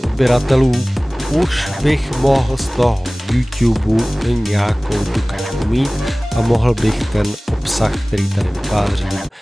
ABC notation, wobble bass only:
X:1
M:4/4
L:1/16
Q:"Swing 16ths" 1/4=129
K:Gm
V:1 name="Wobble bass" clef=bass
G,,, G,,,3 z4 G,,,3 B,,,2 G,,2 G,,,- | G,,, G,,,3 z2 G,,,2 z8 | G,,, G,,,3 z4 G,,,3 B,,,2 G,,2 G,,,- | G,,, G,,,3 z2 G,,,2 z2 F,,,2 B,,,2 z2 |
G,,, G,,,3 z4 G,,,3 B,,,2 G,,2 G,,, |]